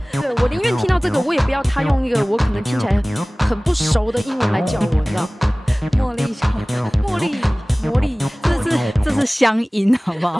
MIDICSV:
0, 0, Header, 1, 3, 480
1, 0, Start_track
1, 0, Key_signature, 5, "minor"
1, 0, Tempo, 504202
1, 846, Time_signature, 4, 2, 24, 8
1, 8783, End_track
2, 0, Start_track
2, 0, Title_t, "Acid bass"
2, 0, Program_c, 0, 38
2, 126, Note_on_c, 0, 49, 101
2, 198, Note_off_c, 0, 49, 0
2, 367, Note_on_c, 0, 44, 97
2, 438, Note_off_c, 0, 44, 0
2, 497, Note_on_c, 0, 44, 72
2, 557, Note_off_c, 0, 44, 0
2, 607, Note_on_c, 0, 47, 74
2, 737, Note_on_c, 0, 44, 80
2, 751, Note_off_c, 0, 47, 0
2, 797, Note_off_c, 0, 44, 0
2, 846, Note_on_c, 0, 44, 97
2, 918, Note_off_c, 0, 44, 0
2, 977, Note_on_c, 0, 44, 75
2, 1087, Note_on_c, 0, 54, 73
2, 1101, Note_off_c, 0, 44, 0
2, 1158, Note_off_c, 0, 54, 0
2, 1326, Note_on_c, 0, 44, 99
2, 1398, Note_off_c, 0, 44, 0
2, 1567, Note_on_c, 0, 47, 71
2, 1610, Note_off_c, 0, 47, 0
2, 1697, Note_on_c, 0, 51, 96
2, 1807, Note_on_c, 0, 44, 83
2, 1821, Note_off_c, 0, 51, 0
2, 1850, Note_off_c, 0, 44, 0
2, 2047, Note_on_c, 0, 49, 103
2, 2118, Note_off_c, 0, 49, 0
2, 2287, Note_on_c, 0, 44, 101
2, 2358, Note_off_c, 0, 44, 0
2, 2418, Note_on_c, 0, 44, 73
2, 2477, Note_off_c, 0, 44, 0
2, 2526, Note_on_c, 0, 47, 75
2, 2657, Note_on_c, 0, 44, 78
2, 2672, Note_off_c, 0, 47, 0
2, 2717, Note_off_c, 0, 44, 0
2, 2766, Note_on_c, 0, 44, 95
2, 2838, Note_off_c, 0, 44, 0
2, 2897, Note_on_c, 0, 44, 75
2, 3007, Note_on_c, 0, 54, 75
2, 3021, Note_off_c, 0, 44, 0
2, 3079, Note_off_c, 0, 54, 0
2, 3247, Note_on_c, 0, 44, 97
2, 3318, Note_off_c, 0, 44, 0
2, 3487, Note_on_c, 0, 47, 74
2, 3530, Note_off_c, 0, 47, 0
2, 3617, Note_on_c, 0, 51, 99
2, 3727, Note_on_c, 0, 44, 79
2, 3741, Note_off_c, 0, 51, 0
2, 3770, Note_off_c, 0, 44, 0
2, 3966, Note_on_c, 0, 44, 80
2, 4010, Note_off_c, 0, 44, 0
2, 4207, Note_on_c, 0, 44, 100
2, 4338, Note_on_c, 0, 54, 72
2, 4352, Note_off_c, 0, 44, 0
2, 4448, Note_on_c, 0, 32, 73
2, 4462, Note_off_c, 0, 54, 0
2, 4555, Note_off_c, 0, 32, 0
2, 4577, Note_on_c, 0, 56, 103
2, 4613, Note_off_c, 0, 56, 0
2, 4686, Note_on_c, 0, 44, 100
2, 4758, Note_off_c, 0, 44, 0
2, 4817, Note_on_c, 0, 44, 76
2, 4927, Note_on_c, 0, 54, 74
2, 4941, Note_off_c, 0, 44, 0
2, 4998, Note_off_c, 0, 54, 0
2, 5166, Note_on_c, 0, 44, 97
2, 5238, Note_off_c, 0, 44, 0
2, 5406, Note_on_c, 0, 47, 73
2, 5450, Note_off_c, 0, 47, 0
2, 5537, Note_on_c, 0, 51, 97
2, 5597, Note_off_c, 0, 51, 0
2, 5646, Note_on_c, 0, 44, 101
2, 5754, Note_off_c, 0, 44, 0
2, 5887, Note_on_c, 0, 49, 105
2, 5959, Note_off_c, 0, 49, 0
2, 6126, Note_on_c, 0, 44, 98
2, 6198, Note_off_c, 0, 44, 0
2, 6258, Note_on_c, 0, 44, 74
2, 6318, Note_off_c, 0, 44, 0
2, 6367, Note_on_c, 0, 47, 77
2, 6498, Note_on_c, 0, 44, 81
2, 6512, Note_off_c, 0, 47, 0
2, 6558, Note_off_c, 0, 44, 0
2, 6606, Note_on_c, 0, 44, 98
2, 6678, Note_off_c, 0, 44, 0
2, 6738, Note_on_c, 0, 44, 78
2, 6847, Note_on_c, 0, 54, 74
2, 6861, Note_off_c, 0, 44, 0
2, 6918, Note_off_c, 0, 54, 0
2, 7086, Note_on_c, 0, 44, 99
2, 7158, Note_off_c, 0, 44, 0
2, 7326, Note_on_c, 0, 47, 73
2, 7370, Note_off_c, 0, 47, 0
2, 7457, Note_on_c, 0, 51, 100
2, 7517, Note_off_c, 0, 51, 0
2, 7567, Note_on_c, 0, 44, 99
2, 7674, Note_off_c, 0, 44, 0
2, 7806, Note_on_c, 0, 49, 103
2, 7878, Note_off_c, 0, 49, 0
2, 8047, Note_on_c, 0, 44, 100
2, 8118, Note_off_c, 0, 44, 0
2, 8178, Note_on_c, 0, 44, 73
2, 8238, Note_off_c, 0, 44, 0
2, 8287, Note_on_c, 0, 47, 77
2, 8417, Note_on_c, 0, 44, 77
2, 8431, Note_off_c, 0, 47, 0
2, 8477, Note_off_c, 0, 44, 0
2, 8526, Note_on_c, 0, 44, 97
2, 8598, Note_off_c, 0, 44, 0
2, 8656, Note_on_c, 0, 44, 78
2, 8781, Note_off_c, 0, 44, 0
2, 8783, End_track
3, 0, Start_track
3, 0, Title_t, "Drums"
3, 126, Note_on_c, 9, 46, 96
3, 221, Note_off_c, 9, 46, 0
3, 364, Note_on_c, 9, 39, 111
3, 366, Note_on_c, 9, 36, 110
3, 459, Note_off_c, 9, 39, 0
3, 461, Note_off_c, 9, 36, 0
3, 606, Note_on_c, 9, 46, 97
3, 702, Note_off_c, 9, 46, 0
3, 846, Note_on_c, 9, 36, 110
3, 941, Note_off_c, 9, 36, 0
3, 977, Note_on_c, 9, 46, 55
3, 1072, Note_off_c, 9, 46, 0
3, 1086, Note_on_c, 9, 46, 97
3, 1181, Note_off_c, 9, 46, 0
3, 1324, Note_on_c, 9, 39, 111
3, 1326, Note_on_c, 9, 36, 108
3, 1419, Note_off_c, 9, 39, 0
3, 1421, Note_off_c, 9, 36, 0
3, 1566, Note_on_c, 9, 36, 76
3, 1566, Note_on_c, 9, 46, 93
3, 1661, Note_off_c, 9, 36, 0
3, 1661, Note_off_c, 9, 46, 0
3, 1806, Note_on_c, 9, 36, 106
3, 1901, Note_off_c, 9, 36, 0
3, 2046, Note_on_c, 9, 46, 96
3, 2141, Note_off_c, 9, 46, 0
3, 2284, Note_on_c, 9, 39, 112
3, 2286, Note_on_c, 9, 36, 108
3, 2379, Note_off_c, 9, 39, 0
3, 2381, Note_off_c, 9, 36, 0
3, 2527, Note_on_c, 9, 46, 97
3, 2622, Note_off_c, 9, 46, 0
3, 2766, Note_on_c, 9, 36, 107
3, 2862, Note_off_c, 9, 36, 0
3, 2897, Note_on_c, 9, 46, 57
3, 2992, Note_off_c, 9, 46, 0
3, 3006, Note_on_c, 9, 46, 102
3, 3102, Note_off_c, 9, 46, 0
3, 3243, Note_on_c, 9, 39, 116
3, 3246, Note_on_c, 9, 36, 106
3, 3339, Note_off_c, 9, 39, 0
3, 3342, Note_off_c, 9, 36, 0
3, 3486, Note_on_c, 9, 36, 77
3, 3486, Note_on_c, 9, 46, 94
3, 3581, Note_off_c, 9, 46, 0
3, 3582, Note_off_c, 9, 36, 0
3, 3726, Note_on_c, 9, 36, 111
3, 3821, Note_off_c, 9, 36, 0
3, 3967, Note_on_c, 9, 46, 99
3, 4062, Note_off_c, 9, 46, 0
3, 4095, Note_on_c, 9, 39, 37
3, 4190, Note_off_c, 9, 39, 0
3, 4204, Note_on_c, 9, 39, 116
3, 4299, Note_off_c, 9, 39, 0
3, 4447, Note_on_c, 9, 46, 99
3, 4447, Note_on_c, 9, 48, 61
3, 4542, Note_off_c, 9, 46, 0
3, 4542, Note_off_c, 9, 48, 0
3, 4577, Note_on_c, 9, 46, 57
3, 4577, Note_on_c, 9, 47, 68
3, 4672, Note_off_c, 9, 46, 0
3, 4672, Note_off_c, 9, 47, 0
3, 4686, Note_on_c, 9, 36, 114
3, 4781, Note_off_c, 9, 36, 0
3, 4817, Note_on_c, 9, 38, 59
3, 4817, Note_on_c, 9, 46, 59
3, 4912, Note_off_c, 9, 38, 0
3, 4912, Note_off_c, 9, 46, 0
3, 4926, Note_on_c, 9, 46, 106
3, 5021, Note_off_c, 9, 46, 0
3, 5164, Note_on_c, 9, 39, 120
3, 5166, Note_on_c, 9, 36, 113
3, 5259, Note_off_c, 9, 39, 0
3, 5261, Note_off_c, 9, 36, 0
3, 5406, Note_on_c, 9, 36, 77
3, 5406, Note_on_c, 9, 46, 100
3, 5501, Note_off_c, 9, 36, 0
3, 5502, Note_off_c, 9, 46, 0
3, 5646, Note_on_c, 9, 36, 117
3, 5741, Note_off_c, 9, 36, 0
3, 5886, Note_on_c, 9, 46, 101
3, 5981, Note_off_c, 9, 46, 0
3, 6123, Note_on_c, 9, 39, 116
3, 6126, Note_on_c, 9, 36, 117
3, 6219, Note_off_c, 9, 39, 0
3, 6221, Note_off_c, 9, 36, 0
3, 6366, Note_on_c, 9, 46, 103
3, 6461, Note_off_c, 9, 46, 0
3, 6606, Note_on_c, 9, 36, 118
3, 6701, Note_off_c, 9, 36, 0
3, 6737, Note_on_c, 9, 46, 61
3, 6832, Note_off_c, 9, 46, 0
3, 6846, Note_on_c, 9, 46, 108
3, 6941, Note_off_c, 9, 46, 0
3, 6977, Note_on_c, 9, 38, 57
3, 7072, Note_off_c, 9, 38, 0
3, 7084, Note_on_c, 9, 39, 120
3, 7086, Note_on_c, 9, 36, 118
3, 7179, Note_off_c, 9, 39, 0
3, 7181, Note_off_c, 9, 36, 0
3, 7326, Note_on_c, 9, 36, 82
3, 7326, Note_on_c, 9, 46, 100
3, 7421, Note_off_c, 9, 36, 0
3, 7421, Note_off_c, 9, 46, 0
3, 7566, Note_on_c, 9, 36, 119
3, 7661, Note_off_c, 9, 36, 0
3, 7806, Note_on_c, 9, 46, 106
3, 7902, Note_off_c, 9, 46, 0
3, 8044, Note_on_c, 9, 39, 123
3, 8046, Note_on_c, 9, 36, 115
3, 8139, Note_off_c, 9, 39, 0
3, 8141, Note_off_c, 9, 36, 0
3, 8287, Note_on_c, 9, 46, 108
3, 8382, Note_off_c, 9, 46, 0
3, 8417, Note_on_c, 9, 38, 34
3, 8512, Note_off_c, 9, 38, 0
3, 8526, Note_on_c, 9, 36, 120
3, 8621, Note_off_c, 9, 36, 0
3, 8657, Note_on_c, 9, 38, 57
3, 8657, Note_on_c, 9, 46, 62
3, 8752, Note_off_c, 9, 38, 0
3, 8752, Note_off_c, 9, 46, 0
3, 8783, End_track
0, 0, End_of_file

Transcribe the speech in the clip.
对我宁愿听到这个，我也不要他用一个我可能听起来很不熟的英文来叫我，你知道。茉莉球，茉莉，茉莉，这是这是乡音，好不好？